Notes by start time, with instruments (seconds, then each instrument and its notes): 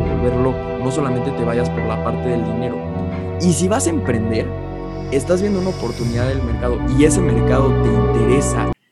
Already playing: double bass section E1, cello section E2, synth drone E2, violin section G4 B4 E5
1.77 grand piano B6
2.92 double bass section F#1, synth drone F#1, cello section F#2, violin section F#4 A#4 E5, cymbal swell
4.05 grand piano A#6
5.99 synth drone B1, double bass section B1, cello section B2, viola section D4, violin section D5 F#5 B5 D6, sub drop
6.78 clarinet D4, violin section C#6
7.16 clarinet A4
7.52 clarinet G#4, grand piano D5 C#6
8.30 clarinet F#4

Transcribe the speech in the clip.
volver loco. No solamente te vayas por la parte del dinero. Y si vas a emprender, estás viendo una oportunidad del mercado y ese mercado te interesa,